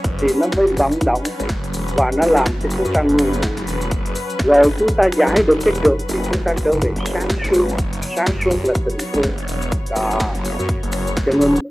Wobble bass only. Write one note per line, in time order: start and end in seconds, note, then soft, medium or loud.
1.40 1.48 G#1 medium
2.22 2.58 F#1 loud
2.61 2.83 F#1 loud
2.85 3.07 F#2 loud
5.27 5.35 G#1 loud
6.09 6.45 F#1 loud
6.48 6.70 F#1 loud
6.96 7.42 F#1 loud
7.44 7.77 G#1 loud
9.14 9.22 G#1 loud
9.96 10.32 F#1 loud
10.35 10.57 F#1 loud
10.59 10.81 F#2 loud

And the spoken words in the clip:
thì nó mới vận động và nó làm cho chúng ta ngu muội. Rồi chúng ta giải được cái trượt thì chúng ta trở về sáng suốt sáng suốt là tình thương. Đó. Cho nên